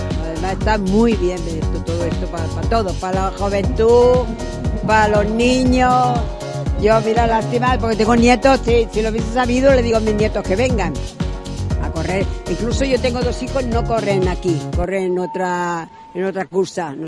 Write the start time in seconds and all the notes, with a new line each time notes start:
Already playing: F#4 A#4 D#5
0.00 C#4
0.11 F#2, kick, snare, closed hi-hat, cabasa
0.23 closed hi-hat
0.35 F#1 C#4 F#4 A#4 C#5, open hi-hat, cabasa
0.48 F#1, closed hi-hat, cabasa
0.61 F#2 C#4 F#4 A#4 C#5, kick, closed hi-hat, cabasa
0.74 closed hi-hat
0.86 F#1, open hi-hat, cabasa
0.98 closed hi-hat, cabasa
1.11 F#2 C#4 F#4 A#4 C#5, kick, snare, closed hi-hat, cabasa
1.24 closed hi-hat
1.37 F#1, open hi-hat, cabasa
1.49 F#1, closed hi-hat, cabasa
1.62 F#2 C#4 F#4 A#4 C#5, kick, closed hi-hat, cabasa
1.75 closed hi-hat
1.87 F#1, snare, open hi-hat, cabasa
2.00 F#1 C#4 F#4 A#4 D#5, closed hi-hat, cabasa
2.12 F#2, kick, snare, closed hi-hat, cabasa
2.25 closed hi-hat
2.37 F#1 C#4 F#4 A#4 C#5, open hi-hat, cabasa
2.50 F#1, closed hi-hat, cabasa
2.63 F#2 C#4 F#4 A#4 C#5, kick, closed hi-hat, cabasa
2.75 closed hi-hat
2.88 F#1, open hi-hat, cabasa
3.00 closed hi-hat, cabasa
3.13 F#2 C#4 F#4 A#4 C#5, kick, snare, closed hi-hat, cabasa
3.26 closed hi-hat
3.37 F#1, open hi-hat, cabasa
3.51 F#1, closed hi-hat, cabasa
3.63 D#2 F4 F#4 A#4 D#5, kick, closed hi-hat, cabasa
3.76 closed hi-hat
3.89 D#1, open hi-hat, cabasa
4.01 D#1 F4 F#4 A#4 F5, closed hi-hat, cabasa
4.14 D#2, kick, snare, closed hi-hat, cabasa
4.27 closed hi-hat
4.39 D#1 F4 F#4 A#4 D#5, open hi-hat, cabasa
4.51 D#1, closed hi-hat, cabasa
4.64 D#2 F4 F#4 A#4 D#5, kick, closed hi-hat, cabasa
4.77 closed hi-hat
4.90 D#1, open hi-hat, cabasa
5.02 closed hi-hat, cabasa
5.14 D#2 F4 F#4 A#4 D#5, kick, snare, closed hi-hat, cabasa
5.27 closed hi-hat
5.40 D#1, open hi-hat, cabasa
5.53 D#1, closed hi-hat, cabasa
5.65 C#2 F4 G#4 C#5 F5, kick, closed hi-hat, cabasa
5.78 closed hi-hat
5.90 C#3, snare, open hi-hat, cabasa
6.03 C#3 F4 G#4 C#5 G#5, closed hi-hat, cabasa
6.15 C#2, kick, snare, closed hi-hat, cabasa
6.29 closed hi-hat
6.41 C#3 F4 G#4 C#5 F5, open hi-hat, cabasa
6.53 C#3, closed hi-hat, cabasa
6.66 C#2 F4 G#4 C#5 F5, kick, closed hi-hat, cabasa
6.79 kick, closed hi-hat
6.91 C#3 F4 G#4 C#5 D#5, open hi-hat, cabasa
7.04 F4 G#4 C#5 D#5, closed hi-hat, cabasa
7.16 C#2, kick, snare, closed hi-hat, cabasa
7.29 F4 G#4 C#5 D#5, closed hi-hat
7.41 C#3, open hi-hat, cabasa
7.54 C#3, closed hi-hat, cabasa
7.67 F#2 C#4 F#4 A#4 C#5, kick, closed hi-hat, cabasa
7.80 closed hi-hat
7.92 F#1, open hi-hat, cabasa
8.04 F#1 C#4 F#4 A#4 D#5, closed hi-hat, cabasa
8.17 F#2, kick, snare, closed hi-hat, cabasa
8.30 closed hi-hat
8.42 F#1 C#4 F#4 A#4 C#5, open hi-hat, cabasa
8.55 F#1, closed hi-hat, cabasa
8.67 F#2 C#4 F#4 A#4 C#5, kick, closed hi-hat, cabasa
8.81 closed hi-hat
8.93 F#1, open hi-hat, cabasa
9.05 closed hi-hat, cabasa
9.18 F#2 C#4 F#4 A#4 C#5, kick, snare, closed hi-hat, cabasa
9.31 closed hi-hat
9.43 F#1, open hi-hat, cabasa
9.56 F#1, closed hi-hat, cabasa
9.69 F#2 C#4 F#4 A#4 C#5, kick, closed hi-hat, cabasa
9.82 closed hi-hat
9.93 F#1, snare, open hi-hat, cabasa
10.06 F#1 C#4 F#4 A#4 D#5, closed hi-hat, cabasa
10.19 F#2, kick, snare, closed hi-hat, cabasa
10.32 closed hi-hat
10.44 F#1 C#4 F#4 A#4 C#5, open hi-hat, cabasa
10.57 F#1, closed hi-hat, cabasa
10.69 F#2 C#4 F#4 A#4 C#5, kick, closed hi-hat, cabasa
10.81 closed hi-hat
10.95 F#1, open hi-hat, cabasa
11.07 closed hi-hat, cabasa
11.20 F#2 C#4 F#4 A#4 C#5, kick, snare, closed hi-hat, cabasa
11.32 closed hi-hat
11.45 F#1, open hi-hat, cabasa
11.57 F#1, closed hi-hat, cabasa
11.70 D#2 F4 F#4 A#4 D#5, kick, closed hi-hat, cabasa
11.83 closed hi-hat
11.95 D#1, open hi-hat, cabasa
12.08 D#1 F4 F#4 A#4 F5, closed hi-hat, cabasa
12.21 D#2, kick, snare, closed hi-hat, cabasa
12.33 closed hi-hat
12.46 D#1 F4 F#4 A#4 D#5, open hi-hat, cabasa
12.58 D#1, closed hi-hat, cabasa
12.71 D#2 F4 F#4 A#4 D#5, kick, closed hi-hat, cabasa
12.84 closed hi-hat
12.96 D#1, open hi-hat, cabasa
13.09 closed hi-hat, cabasa
13.21 D#2 F4 F#4 A#4 D#5, kick, snare, closed hi-hat, cabasa
13.35 closed hi-hat
13.47 D#1, open hi-hat, cabasa
13.59 D#1, closed hi-hat, cabasa
13.72 C#2 F4 G#4 C#5 F5, kick, closed hi-hat, cabasa
13.85 closed hi-hat
13.97 C#3, snare, open hi-hat, cabasa
14.10 C#3 F4 G#4 C#5 G#5, closed hi-hat, cabasa
14.22 C#2, kick, snare, closed hi-hat, cabasa
14.35 closed hi-hat
14.48 C#3 F4 G#4 C#5 F5, open hi-hat, cabasa
14.60 C#3, closed hi-hat, cabasa
14.73 C#2 F4 G#4 C#5 F5, kick, closed hi-hat, cabasa